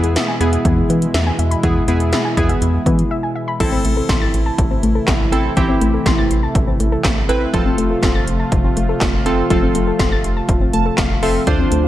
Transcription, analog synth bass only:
0.00 0.17 E2 loud
0.41 0.58 E2 loud
0.65 0.82 E2 loud
0.90 1.07 E3 medium
1.14 1.31 E2 loud
1.39 1.56 E2 loud
1.64 1.81 E2 loud
1.88 2.14 E2 loud
2.37 2.54 E2 loud
2.62 2.79 E2 loud
2.86 3.03 E3 loud
3.60 3.77 A1 loud
3.85 4.02 A1 loud
4.09 4.26 A1 loud
4.34 4.51 A1 loud
4.58 4.76 A1 loud
4.83 5.00 A1 loud
5.08 5.25 A1 loud
5.32 5.49 A1 loud
5.57 5.74 A1 loud
5.81 5.99 A1 loud
6.06 6.23 A1 loud
6.31 6.48 A1 loud
6.55 6.72 A1 loud
6.80 6.97 A1 loud
7.05 7.22 A1 loud
7.29 7.46 A1 loud
7.54 7.71 F1 loud
7.78 7.95 F1 loud
8.03 8.20 F1 loud
8.27 8.45 F1 loud
8.52 8.69 F1 loud
8.77 8.94 F1 loud
9.01 9.18 F1 loud
9.26 9.43 F1 loud
9.50 9.68 F1 loud
9.75 9.92 F1 loud
9.99 10.17 F1 loud
10.24 10.41 F1 loud
10.49 10.66 F1 loud
10.73 10.91 F1 loud
10.98 11.15 F1 loud
11.23 11.40 F1 loud
11.47 11.64 D2 loud
11.72 11.88 D2 loud

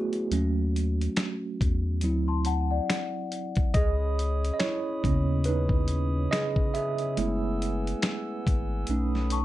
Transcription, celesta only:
2.28 2.45 A5 medium
2.28 2.45 C6 medium
2.46 2.69 F#5 medium
2.46 2.69 A5 medium
2.71 3.71 D5 medium
2.71 3.70 F#5 medium
9.32 9.44 A5 medium
9.32 9.44 C#6 medium

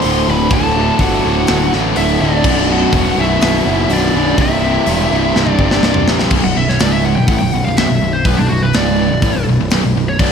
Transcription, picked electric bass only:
0.04 0.23 D1 medium
0.28 0.47 D1 medium
0.51 0.90 D1 loud
1.00 1.19 G1 medium
1.25 1.44 D1 medium
1.50 1.69 D1 medium
1.74 1.93 A1 medium
1.98 2.17 D1 medium
2.21 2.40 D1 medium
2.45 2.84 B0 loud
2.93 3.13 E1 loud
3.18 3.37 B0 medium
3.42 3.61 B0 medium
3.66 3.85 F#1 medium
3.90 4.10 B0 medium
4.14 4.34 B0 medium
4.38 4.77 C1 loud
4.87 5.07 E1 medium
5.11 5.31 C1 medium
5.34 5.54 C1 loud
5.59 5.79 G1 medium
5.83 6.03 C1 medium
6.08 6.28 A#1 medium
6.31 6.43 B0 loud
6.44 6.56 B0 medium
6.57 6.68 B0 medium
6.68 6.80 B0 medium
6.81 7.15 C#1 medium
7.18 7.28 B0 medium
7.28 7.40 A1 medium
7.42 7.52 B0 medium
7.52 7.64 B0 medium
7.66 7.76 B0 medium
7.77 7.89 B0 loud
7.89 8.00 B0 medium
8.01 8.24 B0 medium
8.26 8.37 B0 loud
8.39 8.50 B0 medium
8.51 8.62 B0 medium
8.62 8.74 B0 medium
8.75 9.09 C#1 loud
9.12 9.22 B0 medium
9.23 9.34 A1 medium
9.35 9.46 B0 medium
9.48 9.59 B0 medium
9.60 9.71 B0 medium
9.72 9.83 B0 medium
9.83 9.95 B0 medium
9.95 10.18 B0 medium
10.20 10.30 B0 loud

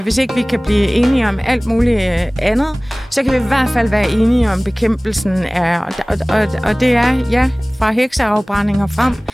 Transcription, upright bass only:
0.11 0.58 D#2 medium
0.66 1.70 C2 medium
1.79 3.02 G1 medium
3.28 5.64 C2 medium
6.10 6.58 D#2 medium
6.66 7.70 C2 medium
8.54 9.11 D#2 medium
9.10 9.23 G1 medium

